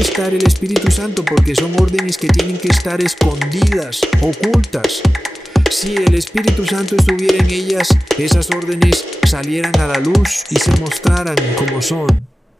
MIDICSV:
0, 0, Header, 1, 3, 480
1, 0, Start_track
1, 0, Tempo, 408163
1, 415, Time_signature, 4, 2, 24, 8
1, 14339, End_track
2, 0, Start_track
2, 0, Title_t, "Percussion blips"
2, 175, Note_on_c, 9, 76, 55
2, 293, Note_off_c, 9, 76, 0
2, 1015, Note_on_c, 9, 76, 52
2, 1133, Note_off_c, 9, 76, 0
2, 1495, Note_on_c, 9, 76, 77
2, 1613, Note_off_c, 9, 76, 0
2, 1855, Note_on_c, 9, 76, 51
2, 1973, Note_off_c, 9, 76, 0
2, 2335, Note_on_c, 9, 76, 75
2, 2453, Note_off_c, 9, 76, 0
2, 2695, Note_on_c, 9, 76, 49
2, 2813, Note_off_c, 9, 76, 0
2, 3175, Note_on_c, 9, 76, 71
2, 3216, Note_off_c, 9, 76, 0
2, 3216, Note_on_c, 9, 76, 58
2, 3256, Note_off_c, 9, 76, 0
2, 3256, Note_on_c, 9, 76, 46
2, 3373, Note_off_c, 9, 76, 0
2, 3596, Note_on_c, 9, 76, 53
2, 3713, Note_off_c, 9, 76, 0
2, 4015, Note_on_c, 9, 76, 77
2, 4133, Note_off_c, 9, 76, 0
2, 4375, Note_on_c, 9, 76, 50
2, 4493, Note_off_c, 9, 76, 0
2, 4855, Note_on_c, 9, 76, 72
2, 4973, Note_off_c, 9, 76, 0
2, 5215, Note_on_c, 9, 76, 48
2, 5333, Note_off_c, 9, 76, 0
2, 5695, Note_on_c, 9, 76, 71
2, 5813, Note_off_c, 9, 76, 0
2, 6056, Note_on_c, 9, 76, 45
2, 6173, Note_off_c, 9, 76, 0
2, 6176, Note_on_c, 9, 76, 48
2, 6293, Note_off_c, 9, 76, 0
2, 6656, Note_on_c, 9, 76, 77
2, 6773, Note_off_c, 9, 76, 0
2, 7015, Note_on_c, 9, 76, 49
2, 7133, Note_off_c, 9, 76, 0
2, 7495, Note_on_c, 9, 76, 71
2, 7613, Note_off_c, 9, 76, 0
2, 7855, Note_on_c, 9, 76, 51
2, 7973, Note_off_c, 9, 76, 0
2, 8335, Note_on_c, 9, 76, 80
2, 8453, Note_off_c, 9, 76, 0
2, 8695, Note_on_c, 9, 76, 51
2, 8813, Note_off_c, 9, 76, 0
2, 9175, Note_on_c, 9, 76, 75
2, 9293, Note_off_c, 9, 76, 0
2, 9535, Note_on_c, 9, 76, 53
2, 9653, Note_off_c, 9, 76, 0
2, 10015, Note_on_c, 9, 76, 77
2, 10133, Note_off_c, 9, 76, 0
2, 10375, Note_on_c, 9, 76, 55
2, 10493, Note_off_c, 9, 76, 0
2, 10855, Note_on_c, 9, 76, 80
2, 10973, Note_off_c, 9, 76, 0
2, 11335, Note_on_c, 9, 76, 52
2, 11453, Note_off_c, 9, 76, 0
2, 11695, Note_on_c, 9, 76, 83
2, 11813, Note_off_c, 9, 76, 0
2, 12056, Note_on_c, 9, 76, 55
2, 12173, Note_off_c, 9, 76, 0
2, 12475, Note_on_c, 9, 76, 84
2, 12593, Note_off_c, 9, 76, 0
2, 12836, Note_on_c, 9, 76, 53
2, 12953, Note_off_c, 9, 76, 0
2, 13375, Note_on_c, 9, 76, 84
2, 13493, Note_off_c, 9, 76, 0
2, 13735, Note_on_c, 9, 76, 52
2, 13853, Note_off_c, 9, 76, 0
2, 14339, End_track
3, 0, Start_track
3, 0, Title_t, "Drums"
3, 15, Note_on_c, 9, 38, 74
3, 55, Note_off_c, 9, 38, 0
3, 55, Note_on_c, 9, 38, 59
3, 55, Note_on_c, 9, 42, 39
3, 95, Note_off_c, 9, 38, 0
3, 95, Note_on_c, 9, 38, 50
3, 135, Note_off_c, 9, 38, 0
3, 135, Note_on_c, 9, 38, 41
3, 173, Note_off_c, 9, 42, 0
3, 175, Note_on_c, 9, 42, 69
3, 253, Note_off_c, 9, 38, 0
3, 293, Note_off_c, 9, 42, 0
3, 295, Note_on_c, 9, 42, 37
3, 413, Note_off_c, 9, 42, 0
3, 475, Note_on_c, 9, 42, 97
3, 535, Note_off_c, 9, 42, 0
3, 535, Note_on_c, 9, 42, 40
3, 536, Note_on_c, 9, 36, 120
3, 653, Note_off_c, 9, 36, 0
3, 653, Note_off_c, 9, 42, 0
3, 655, Note_on_c, 9, 42, 38
3, 773, Note_off_c, 9, 42, 0
3, 775, Note_on_c, 9, 42, 19
3, 835, Note_off_c, 9, 42, 0
3, 835, Note_on_c, 9, 42, 22
3, 895, Note_off_c, 9, 42, 0
3, 895, Note_on_c, 9, 38, 121
3, 895, Note_on_c, 9, 42, 93
3, 955, Note_off_c, 9, 42, 0
3, 955, Note_on_c, 9, 42, 35
3, 1013, Note_off_c, 9, 38, 0
3, 1015, Note_off_c, 9, 42, 0
3, 1015, Note_on_c, 9, 36, 102
3, 1015, Note_on_c, 9, 42, 40
3, 1133, Note_off_c, 9, 36, 0
3, 1133, Note_off_c, 9, 42, 0
3, 1136, Note_on_c, 9, 42, 66
3, 1253, Note_off_c, 9, 42, 0
3, 1375, Note_on_c, 9, 42, 93
3, 1493, Note_off_c, 9, 42, 0
3, 1495, Note_on_c, 9, 42, 39
3, 1613, Note_off_c, 9, 42, 0
3, 1615, Note_on_c, 9, 42, 70
3, 1616, Note_on_c, 9, 36, 122
3, 1733, Note_off_c, 9, 36, 0
3, 1733, Note_off_c, 9, 42, 0
3, 1735, Note_on_c, 9, 42, 39
3, 1853, Note_off_c, 9, 42, 0
3, 1855, Note_on_c, 9, 38, 121
3, 1855, Note_on_c, 9, 42, 99
3, 1915, Note_off_c, 9, 42, 0
3, 1915, Note_on_c, 9, 42, 39
3, 1973, Note_off_c, 9, 38, 0
3, 2033, Note_off_c, 9, 42, 0
3, 2095, Note_on_c, 9, 42, 67
3, 2096, Note_on_c, 9, 36, 109
3, 2213, Note_off_c, 9, 36, 0
3, 2213, Note_off_c, 9, 42, 0
3, 2215, Note_on_c, 9, 42, 37
3, 2333, Note_off_c, 9, 42, 0
3, 2335, Note_on_c, 9, 42, 93
3, 2453, Note_off_c, 9, 42, 0
3, 2455, Note_on_c, 9, 42, 40
3, 2573, Note_off_c, 9, 42, 0
3, 2575, Note_on_c, 9, 42, 35
3, 2605, Note_off_c, 9, 42, 0
3, 2605, Note_on_c, 9, 42, 29
3, 2635, Note_off_c, 9, 42, 0
3, 2635, Note_on_c, 9, 42, 25
3, 2665, Note_off_c, 9, 42, 0
3, 2665, Note_on_c, 9, 42, 20
3, 2695, Note_off_c, 9, 42, 0
3, 2695, Note_on_c, 9, 42, 39
3, 2696, Note_on_c, 9, 36, 125
3, 2813, Note_off_c, 9, 36, 0
3, 2813, Note_off_c, 9, 42, 0
3, 2815, Note_on_c, 9, 38, 123
3, 2815, Note_on_c, 9, 42, 95
3, 2932, Note_off_c, 9, 38, 0
3, 2932, Note_off_c, 9, 42, 0
3, 2935, Note_on_c, 9, 42, 39
3, 3052, Note_off_c, 9, 42, 0
3, 3055, Note_on_c, 9, 42, 29
3, 3095, Note_off_c, 9, 42, 0
3, 3095, Note_on_c, 9, 42, 34
3, 3135, Note_off_c, 9, 42, 0
3, 3135, Note_on_c, 9, 42, 39
3, 3175, Note_off_c, 9, 42, 0
3, 3175, Note_on_c, 9, 36, 107
3, 3175, Note_on_c, 9, 42, 45
3, 3216, Note_off_c, 9, 42, 0
3, 3216, Note_on_c, 9, 42, 50
3, 3256, Note_off_c, 9, 42, 0
3, 3256, Note_on_c, 9, 42, 56
3, 3293, Note_off_c, 9, 36, 0
3, 3295, Note_off_c, 9, 42, 0
3, 3295, Note_on_c, 9, 42, 91
3, 3413, Note_off_c, 9, 42, 0
3, 3415, Note_on_c, 9, 42, 39
3, 3533, Note_off_c, 9, 42, 0
3, 3536, Note_on_c, 9, 42, 67
3, 3653, Note_off_c, 9, 42, 0
3, 3655, Note_on_c, 9, 42, 35
3, 3736, Note_off_c, 9, 42, 0
3, 3736, Note_on_c, 9, 42, 29
3, 3775, Note_off_c, 9, 42, 0
3, 3775, Note_on_c, 9, 36, 126
3, 3775, Note_on_c, 9, 38, 119
3, 3775, Note_on_c, 9, 42, 94
3, 3815, Note_off_c, 9, 42, 0
3, 3815, Note_on_c, 9, 42, 25
3, 3893, Note_off_c, 9, 36, 0
3, 3893, Note_off_c, 9, 38, 0
3, 3896, Note_off_c, 9, 42, 0
3, 3896, Note_on_c, 9, 42, 37
3, 3936, Note_off_c, 9, 42, 0
3, 3936, Note_on_c, 9, 42, 31
3, 3976, Note_off_c, 9, 42, 0
3, 3976, Note_on_c, 9, 42, 25
3, 4015, Note_off_c, 9, 42, 0
3, 4015, Note_on_c, 9, 42, 65
3, 4133, Note_off_c, 9, 42, 0
3, 4135, Note_on_c, 9, 42, 37
3, 4253, Note_off_c, 9, 42, 0
3, 4255, Note_on_c, 9, 36, 106
3, 4315, Note_on_c, 9, 42, 89
3, 4373, Note_off_c, 9, 36, 0
3, 4433, Note_off_c, 9, 42, 0
3, 4495, Note_on_c, 9, 42, 36
3, 4613, Note_off_c, 9, 42, 0
3, 4615, Note_on_c, 9, 42, 36
3, 4733, Note_off_c, 9, 42, 0
3, 4735, Note_on_c, 9, 38, 122
3, 4735, Note_on_c, 9, 42, 89
3, 4853, Note_off_c, 9, 38, 0
3, 4853, Note_off_c, 9, 42, 0
3, 4855, Note_on_c, 9, 36, 112
3, 4973, Note_off_c, 9, 36, 0
3, 4975, Note_on_c, 9, 42, 64
3, 5093, Note_off_c, 9, 42, 0
3, 5095, Note_on_c, 9, 42, 38
3, 5213, Note_off_c, 9, 42, 0
3, 5215, Note_on_c, 9, 42, 92
3, 5333, Note_off_c, 9, 42, 0
3, 5335, Note_on_c, 9, 36, 103
3, 5335, Note_on_c, 9, 42, 39
3, 5453, Note_off_c, 9, 36, 0
3, 5453, Note_off_c, 9, 42, 0
3, 5455, Note_on_c, 9, 42, 67
3, 5573, Note_off_c, 9, 42, 0
3, 5575, Note_on_c, 9, 42, 37
3, 5693, Note_off_c, 9, 42, 0
3, 5695, Note_on_c, 9, 38, 121
3, 5695, Note_on_c, 9, 42, 87
3, 5813, Note_off_c, 9, 38, 0
3, 5813, Note_off_c, 9, 42, 0
3, 5816, Note_on_c, 9, 42, 39
3, 5933, Note_off_c, 9, 42, 0
3, 5935, Note_on_c, 9, 36, 127
3, 5936, Note_on_c, 9, 42, 65
3, 6053, Note_off_c, 9, 36, 0
3, 6053, Note_off_c, 9, 42, 0
3, 6056, Note_on_c, 9, 42, 37
3, 6173, Note_off_c, 9, 42, 0
3, 6176, Note_on_c, 9, 42, 87
3, 6293, Note_off_c, 9, 42, 0
3, 6296, Note_on_c, 9, 42, 37
3, 6413, Note_off_c, 9, 42, 0
3, 6416, Note_on_c, 9, 42, 35
3, 6533, Note_off_c, 9, 42, 0
3, 6535, Note_on_c, 9, 36, 98
3, 6653, Note_off_c, 9, 36, 0
3, 6656, Note_on_c, 9, 38, 112
3, 6656, Note_on_c, 9, 42, 86
3, 6773, Note_off_c, 9, 38, 0
3, 6773, Note_off_c, 9, 42, 0
3, 6836, Note_on_c, 9, 42, 38
3, 6895, Note_off_c, 9, 42, 0
3, 6895, Note_on_c, 9, 42, 59
3, 7013, Note_off_c, 9, 42, 0
3, 7015, Note_on_c, 9, 42, 37
3, 7133, Note_off_c, 9, 42, 0
3, 7135, Note_on_c, 9, 36, 114
3, 7136, Note_on_c, 9, 42, 87
3, 7253, Note_off_c, 9, 36, 0
3, 7253, Note_off_c, 9, 42, 0
3, 7255, Note_on_c, 9, 42, 37
3, 7373, Note_off_c, 9, 42, 0
3, 7375, Note_on_c, 9, 42, 65
3, 7493, Note_off_c, 9, 42, 0
3, 7495, Note_on_c, 9, 42, 36
3, 7613, Note_off_c, 9, 42, 0
3, 7615, Note_on_c, 9, 36, 107
3, 7615, Note_on_c, 9, 38, 115
3, 7615, Note_on_c, 9, 42, 85
3, 7733, Note_off_c, 9, 36, 0
3, 7733, Note_off_c, 9, 38, 0
3, 7733, Note_off_c, 9, 42, 0
3, 7855, Note_on_c, 9, 42, 64
3, 7973, Note_off_c, 9, 42, 0
3, 7975, Note_on_c, 9, 42, 33
3, 8005, Note_off_c, 9, 42, 0
3, 8005, Note_on_c, 9, 42, 27
3, 8035, Note_off_c, 9, 42, 0
3, 8035, Note_on_c, 9, 42, 22
3, 8065, Note_off_c, 9, 42, 0
3, 8065, Note_on_c, 9, 42, 19
3, 8095, Note_off_c, 9, 42, 0
3, 8095, Note_on_c, 9, 42, 85
3, 8212, Note_off_c, 9, 42, 0
3, 8215, Note_on_c, 9, 36, 113
3, 8215, Note_on_c, 9, 42, 36
3, 8333, Note_off_c, 9, 36, 0
3, 8333, Note_off_c, 9, 42, 0
3, 8335, Note_on_c, 9, 42, 36
3, 8453, Note_off_c, 9, 42, 0
3, 8455, Note_on_c, 9, 42, 37
3, 8573, Note_off_c, 9, 42, 0
3, 8575, Note_on_c, 9, 38, 112
3, 8575, Note_on_c, 9, 42, 88
3, 8693, Note_off_c, 9, 38, 0
3, 8693, Note_off_c, 9, 42, 0
3, 8695, Note_on_c, 9, 36, 97
3, 8695, Note_on_c, 9, 42, 37
3, 8813, Note_off_c, 9, 36, 0
3, 8813, Note_off_c, 9, 42, 0
3, 8815, Note_on_c, 9, 42, 60
3, 8933, Note_off_c, 9, 42, 0
3, 8935, Note_on_c, 9, 42, 36
3, 9053, Note_off_c, 9, 42, 0
3, 9055, Note_on_c, 9, 42, 89
3, 9173, Note_off_c, 9, 42, 0
3, 9175, Note_on_c, 9, 42, 38
3, 9293, Note_off_c, 9, 42, 0
3, 9295, Note_on_c, 9, 36, 118
3, 9295, Note_on_c, 9, 42, 67
3, 9413, Note_off_c, 9, 36, 0
3, 9413, Note_off_c, 9, 42, 0
3, 9415, Note_on_c, 9, 42, 16
3, 9495, Note_off_c, 9, 42, 0
3, 9495, Note_on_c, 9, 42, 22
3, 9535, Note_off_c, 9, 42, 0
3, 9535, Note_on_c, 9, 38, 109
3, 9535, Note_on_c, 9, 42, 89
3, 9575, Note_off_c, 9, 42, 0
3, 9575, Note_on_c, 9, 42, 29
3, 9653, Note_off_c, 9, 38, 0
3, 9655, Note_off_c, 9, 42, 0
3, 9655, Note_on_c, 9, 42, 38
3, 9773, Note_off_c, 9, 42, 0
3, 9775, Note_on_c, 9, 36, 106
3, 9775, Note_on_c, 9, 42, 64
3, 9893, Note_off_c, 9, 36, 0
3, 9893, Note_off_c, 9, 42, 0
3, 9895, Note_on_c, 9, 42, 34
3, 10013, Note_off_c, 9, 42, 0
3, 10015, Note_on_c, 9, 42, 87
3, 10133, Note_off_c, 9, 42, 0
3, 10135, Note_on_c, 9, 42, 37
3, 10253, Note_off_c, 9, 42, 0
3, 10255, Note_on_c, 9, 42, 37
3, 10373, Note_off_c, 9, 42, 0
3, 10375, Note_on_c, 9, 36, 114
3, 10375, Note_on_c, 9, 42, 39
3, 10493, Note_off_c, 9, 36, 0
3, 10493, Note_off_c, 9, 42, 0
3, 10495, Note_on_c, 9, 38, 114
3, 10495, Note_on_c, 9, 42, 86
3, 10613, Note_off_c, 9, 38, 0
3, 10613, Note_off_c, 9, 42, 0
3, 10615, Note_on_c, 9, 42, 37
3, 10733, Note_off_c, 9, 42, 0
3, 10735, Note_on_c, 9, 42, 63
3, 10853, Note_off_c, 9, 42, 0
3, 10855, Note_on_c, 9, 36, 98
3, 10855, Note_on_c, 9, 42, 39
3, 10973, Note_off_c, 9, 36, 0
3, 10973, Note_off_c, 9, 42, 0
3, 11095, Note_on_c, 9, 42, 38
3, 11213, Note_off_c, 9, 42, 0
3, 11335, Note_on_c, 9, 42, 37
3, 11453, Note_off_c, 9, 42, 0
3, 11455, Note_on_c, 9, 36, 111
3, 11455, Note_on_c, 9, 38, 113
3, 11455, Note_on_c, 9, 42, 91
3, 11515, Note_off_c, 9, 42, 0
3, 11515, Note_on_c, 9, 42, 40
3, 11573, Note_off_c, 9, 36, 0
3, 11573, Note_off_c, 9, 38, 0
3, 11633, Note_off_c, 9, 42, 0
3, 11695, Note_on_c, 9, 42, 66
3, 11813, Note_off_c, 9, 42, 0
3, 11815, Note_on_c, 9, 42, 35
3, 11933, Note_off_c, 9, 42, 0
3, 11935, Note_on_c, 9, 36, 103
3, 11936, Note_on_c, 9, 42, 92
3, 12053, Note_off_c, 9, 36, 0
3, 12053, Note_off_c, 9, 42, 0
3, 12056, Note_on_c, 9, 42, 40
3, 12173, Note_off_c, 9, 42, 0
3, 12176, Note_on_c, 9, 42, 39
3, 12293, Note_off_c, 9, 42, 0
3, 12296, Note_on_c, 9, 42, 39
3, 12413, Note_off_c, 9, 42, 0
3, 12416, Note_on_c, 9, 38, 115
3, 12416, Note_on_c, 9, 42, 94
3, 12533, Note_off_c, 9, 38, 0
3, 12533, Note_off_c, 9, 42, 0
3, 12535, Note_on_c, 9, 36, 48
3, 12536, Note_on_c, 9, 42, 38
3, 12565, Note_off_c, 9, 36, 0
3, 12565, Note_on_c, 9, 36, 66
3, 12595, Note_off_c, 9, 36, 0
3, 12595, Note_on_c, 9, 36, 76
3, 12625, Note_off_c, 9, 36, 0
3, 12625, Note_on_c, 9, 36, 93
3, 12653, Note_off_c, 9, 42, 0
3, 12656, Note_on_c, 9, 42, 67
3, 12743, Note_off_c, 9, 36, 0
3, 12773, Note_off_c, 9, 42, 0
3, 12775, Note_on_c, 9, 42, 40
3, 12893, Note_off_c, 9, 42, 0
3, 12895, Note_on_c, 9, 42, 91
3, 13013, Note_off_c, 9, 42, 0
3, 13015, Note_on_c, 9, 36, 100
3, 13016, Note_on_c, 9, 42, 38
3, 13133, Note_off_c, 9, 36, 0
3, 13133, Note_off_c, 9, 42, 0
3, 13135, Note_on_c, 9, 42, 66
3, 13253, Note_off_c, 9, 42, 0
3, 13255, Note_on_c, 9, 42, 39
3, 13373, Note_off_c, 9, 42, 0
3, 13375, Note_on_c, 9, 38, 113
3, 13375, Note_on_c, 9, 42, 92
3, 13493, Note_off_c, 9, 38, 0
3, 13493, Note_off_c, 9, 42, 0
3, 13615, Note_on_c, 9, 42, 68
3, 13733, Note_off_c, 9, 42, 0
3, 13735, Note_on_c, 9, 42, 39
3, 13853, Note_off_c, 9, 42, 0
3, 14215, Note_on_c, 9, 36, 99
3, 14333, Note_off_c, 9, 36, 0
3, 14339, End_track
0, 0, End_of_file